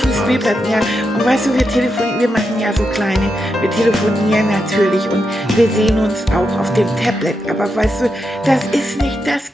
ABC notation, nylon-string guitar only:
X:1
M:4/4
L:1/8
Q:"Swing 16ths" 1/4=77
K:Gphr
V:1 name="Nylon-string guitar"
[A,CEB]2 [A,CEB]2 [A,CEB] [CEB] [A,CEB] [CEB] | [G,,E,F,B,EG]2 [G,,E,F,B,EG]2 [G,B,DG] [G,B,DG] [G,,D,G,B,DG] [G,B,DG] | [G,,D,G,B,DG] [G,B,DG] [G,B,DG] [G,B,DG]3 [G,B,DG] [G,B,DG] |]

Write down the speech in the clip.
dem Spielplatz. ne? Ja. Und weißt du, wir telefonieren, wir machen ja so kleine, wir telefonieren natürlich und wir sehen uns auch auf dem Tablet. Aber weißt du, das ist nicht das